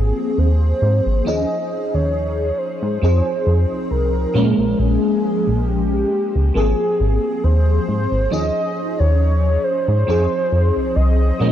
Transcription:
Already playing: G#1 F3 A#3 C4 G#4
0.38 D#2 C5
0.82 G#2
1.06 G#1
1.25 D#2 F3 C#4 D#4 G#4 D#5
1.94 D#2 C#5
2.58 C5
2.83 G#2
3.01 F2 F3 C4 D#4 G#4
3.47 F2
3.91 C2 A#4
4.34 A#2 F3 G#3 A#3 C#4
4.59 A#1
4.79 A#1 G#4
5.47 A#1
5.67 G4
6.36 C#2
6.54 G#1 F3 A#3 C4 G#4
7.00 G#1
7.44 D#2 C5
7.88 G#2
8.12 G#1
8.30 D#2 F3 C#4 D#4 G#4 D#5
8.99 D#2 C#5
9.64 C5
9.88 G#2
10.07 F2 F3 C4 D#4 G#4
10.52 F2
10.76 C2
10.96 C2 D#5
11.39 A#2 F3 G#3 A#3 C#4

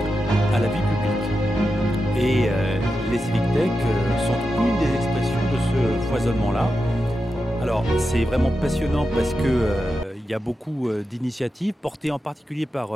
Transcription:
Already playing: G#1 F3 G#3 C4 D#4 G#4 C5 G#5
0.04 G#2
0.29 G#1 G#2 F4 A#5
0.54 G#1 G#2 F4
0.80 G#1 G#2 D#4
1.05 G#1 G#2 G#3 F4
1.30 G#1 G#2 F4
1.56 G#1 G#2 F4
1.81 G#1 G#2 G#3 F4
2.06 G#2 G#5
2.31 G#1 G#2 F4
2.57 G#2
2.81 A#1 A#2 F3 G#3 C#4 F4 G#4 C#5
3.07 A#1 A#2 F4
3.32 A#1 A#2 C#4
3.57 A#1 A#2 A#3 F4
3.82 A#1 A#2 F4
4.07 A#1 A#2 F4
4.32 A#1 A#2 A#3 F4
4.58 A#2 C6
4.83 A#1 A#2 F4
5.09 A#2
5.34 A#1 A#2 F4
5.59 A#1 A#2 F4
5.84 A#1 A#2 C#4
6.09 A#1 A#2 A#3 F4
6.35 A#1 A#2 F4
6.60 A#1 A#2 F4 D#5
6.85 A#1 A#2 A#3 F4
7.11 A#2
7.35 A#1 A#2 F4 C#5
7.61 A#2
7.86 D#1 D#2 D#3 F#3 A#3 D#4 F#4 A#4 D#5
8.11 D#2 F#4 A#4
8.36 D#2 F#4
8.62 D#2 D#3 F#4 A#4
8.86 D#2 F#4 A#4
9.12 D#2 F#4 A#4
9.37 D#2 D#3 F#4 A#4
9.62 D#2
9.87 D#2 F#4 A#4

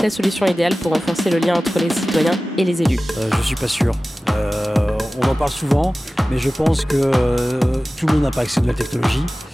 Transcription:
0.23 snare, open hi-hat
0.36 closed hi-hat
0.47 kick, snare, closed hi-hat
0.71 snare, open hi-hat
0.84 closed hi-hat
0.95 kick, snare, closed hi-hat
1.07 snare
1.19 snare, open hi-hat
1.31 snare, closed hi-hat
1.42 kick, snare, closed hi-hat
1.55 snare
1.66 snare, open hi-hat
1.79 snare, closed hi-hat
1.90 kick, snare, closed hi-hat
1.96 snare
2.03 snare
2.08 snare
2.14 snare, open hi-hat
2.20 snare
2.27 snare, closed hi-hat
2.32 snare
2.85 kick, closed hi-hat, crash
2.98 cross-stick
3.09 cross-stick, open hi-hat
3.22 closed hi-hat
3.33 kick, clap, closed hi-hat
3.57 open hi-hat
3.69 closed hi-hat
3.81 kick, closed hi-hat
3.93 closed hi-hat
4.04 open hi-hat
4.17 closed hi-hat
4.28 kick, clap, closed hi-hat
4.52 open hi-hat
4.65 closed hi-hat
4.76 kick, closed hi-hat
4.88 cross-stick
5.00 cross-stick, open hi-hat
5.12 closed hi-hat
5.23 kick, clap, closed hi-hat
5.47 open hi-hat
5.60 closed hi-hat
5.71 kick, closed hi-hat
5.84 closed hi-hat
5.95 open hi-hat
6.07 closed hi-hat
6.18 kick, clap, closed hi-hat
6.42 open hi-hat
6.55 closed hi-hat
6.66 kick, closed hi-hat
6.79 cross-stick
6.90 cross-stick, open hi-hat
7.03 closed hi-hat
7.14 kick, clap, closed hi-hat
7.38 open hi-hat
7.50 closed hi-hat
7.62 kick, closed hi-hat
7.74 closed hi-hat
7.85 open hi-hat
7.98 closed hi-hat
8.09 kick, clap, closed hi-hat
8.33 open hi-hat
8.46 closed hi-hat
8.57 kick, closed hi-hat
8.69 cross-stick
8.81 cross-stick, open hi-hat
8.93 closed hi-hat
9.04 kick, clap, closed hi-hat
9.17 closed hi-hat
9.28 open hi-hat
9.41 closed hi-hat

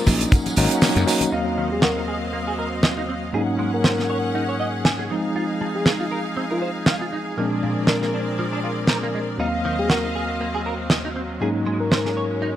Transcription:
Already playing: C4 G#4 D5
0.06 A#1 F#3 A#3 C#4 D#4, kick, open hi-hat, tambourine, high conga
0.20 closed hi-hat, tambourine, maracas
0.31 C#4 F#5, kick, closed hi-hat, tambourine, maracas
0.46 closed hi-hat, tambourine, high conga, maracas
0.56 G#1 F#3 A#3 C#4 D#4, open hi-hat, tambourine
0.71 closed hi-hat, tambourine, maracas
0.82 snare, open hi-hat, tambourine, maracas
0.96 F#2, closed hi-hat, tambourine, maracas
1.06 F#3 A#3 C#4 D#4, open hi-hat, tambourine
1.21 closed hi-hat, tambourine, high conga, maracas
1.32 D#2 F#3 A#3 C4 D#4 D#5 F5
1.58 D#3
1.72 G#4
1.82 F#4 A#4, snare
1.97 D#4
2.08 G#4
2.33 A#3
2.47 G#4
2.59 A#4
2.83 D#5, snare
2.98 D#4
3.08 C4
3.33 G#2 F#3 A#3 C#4 D#4 G#4 F#5
3.59 G#3
3.73 A#4
3.84 C5, snare
3.98 G#4, snare
4.10 C#5
4.35 D#4
4.49 C#5
4.60 D#5
4.85 G#5, snare
4.99 G#4
5.10 F3 G#3 C4 D#4 F5
5.36 F4
5.61 F3
5.75 G#4
5.86 G#4, snare
6.00 F4
6.11 A#4
6.37 C4
6.51 F4 A#4
6.62 C5
6.86 F5, snare
7.01 F4
7.13 D#4
7.37 A#2 F3 G#3 A#3 C4 D4 A#4 D5
7.63 A#2
7.87 D4 A#4, snare
8.02 A#3 A#4, snare
8.14 D4
8.39 F3
8.53 D4
8.64 F4
8.87 A#4, snare
9.03 A#3
9.14 G#3
9.38 D#2 F#3 A#3 C4 D#4 D#5 F5
9.65 D#3
9.79 G#4
9.90 F#4 A#4, snare
10.04 D#4
10.15 G#4
10.41 A#3
10.55 G#4
10.66 A#4
10.90 D#5, snare
11.05 D#4
11.16 C4
11.40 G#2 F#3 G#3 A#3 C#4 D#4 G#4
11.66 G#3
11.80 A#4
11.92 C5, snare
12.05 G#4, snare
12.17 C#5
12.42 D#4

